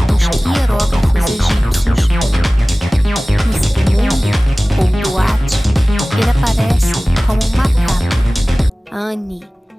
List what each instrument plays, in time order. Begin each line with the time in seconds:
0.09 acid bass F2, kick, tambourine
0.21 acid bass F3
0.32 analog synth bass D#1, acid bass G#2, open hi-hat, tambourine
0.45 acid bass F2
0.56 kick, snare, clap, tambourine
0.68 acid bass A#2, snare
0.80 analog synth bass F1, acid bass F2, open hi-hat, tambourine
0.92 analog synth bass F1, acid bass F2, snare
1.03 acid bass F2, kick, tambourine
1.16 analog synth bass F1, acid bass F3
1.26 acid bass G#2, open hi-hat, tambourine
1.39 analog synth bass F1, acid bass F2
1.50 kick, snare, clap, tambourine
1.63 acid bass A#2
1.74 acid bass F2, open hi-hat, tambourine
1.86 analog synth bass A#1, acid bass F2
1.98 acid bass F2, kick, tambourine
2.10 acid bass F3
2.21 analog synth bass G#1, acid bass G#2, open hi-hat, tambourine
2.34 acid bass F2, clap
2.45 kick, snare, clap, tambourine
2.57 acid bass A#2, snare
2.69 acid bass F2, open hi-hat, tambourine
2.81 acid bass F2, snare
2.92 analog synth bass G#1, acid bass G#2, kick, tambourine
3.05 acid bass G#3
3.16 acid bass B2, open hi-hat, tambourine
3.28 analog synth bass G#1, acid bass G#2
3.39 kick, snare, clap, tambourine
3.52 acid bass C#3, closed hi-hat
3.63 acid bass G#2, open hi-hat, tambourine
3.75 analog synth bass C#2, acid bass G#2, snare
3.87 acid bass G#2, kick, tambourine
3.99 acid bass G#3
4.10 analog synth bass F#1, acid bass B2, open hi-hat, tambourine
4.23 acid bass G#2
4.34 kick, snare, clap, tambourine
4.46 acid bass C#3, snare
4.57 analog synth bass G#1, acid bass G#2, open hi-hat, tambourine
4.70 analog synth bass G#1, acid bass G#2, snare
4.81 acid bass G#2, kick, tambourine
4.93 analog synth bass G#1, acid bass G#3
5.04 acid bass B2, open hi-hat, tambourine
5.17 analog synth bass G#1, acid bass G#2
5.28 kick, snare, clap, tambourine
5.41 acid bass C#3
5.52 acid bass G#2, snare, open hi-hat, tambourine
5.64 analog synth bass C#2, acid bass G#2, open hi-hat
5.76 acid bass G#2, kick, snare, tambourine
5.88 acid bass G#3
5.99 acid bass B2, open hi-hat, high tom, tambourine
6.11 acid bass G#2, clap
6.23 kick, snare, clap, mid tom, tambourine
6.35 acid bass C#3, snare, mid tom
6.46 analog synth bass G#1, acid bass G#2, open hi-hat, tambourine
6.59 acid bass G#2, snare, mid tom
6.70 analog synth bass F1, acid bass F2, kick, tambourine
6.82 acid bass F3
6.94 acid bass G#2, open hi-hat, tambourine
7.06 analog synth bass F1, acid bass F2
7.17 acid bass A#2, kick, snare, clap, tambourine
7.30 acid bass A#2, closed hi-hat
7.41 acid bass F2, open hi-hat, tambourine
7.53 analog synth bass A#1, acid bass F2, snare
7.65 acid bass F2, kick, tambourine
7.77 acid bass F3
7.88 analog synth bass D#1, acid bass G#2, open hi-hat, tambourine
8.01 acid bass F2
8.12 acid bass A#2, kick, snare, clap, tambourine
8.24 acid bass A#2, snare
8.35 analog synth bass F1, acid bass F2, open hi-hat, tambourine
8.47 analog synth bass F1, acid bass F2, snare
8.59 acid bass F2, kick, tambourine